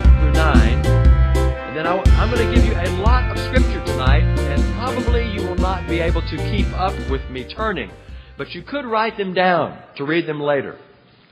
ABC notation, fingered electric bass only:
X:1
M:4/4
L:1/8
Q:"Swing" 1/4=119
K:F
V:1 name="Fingered electric bass" clef=bass
C,,2 D,, B,,, C,,2 z2 | F,,, E,,, F,,,2 G,,,2 F,,, F,,, | B,,, D,, G,,2 F,,2 E,, D,, | G,,, B,,, C,,2 D,,2 C,, G,,, |
C,, B,,, z2 G,,,2 E,,, G,,, |]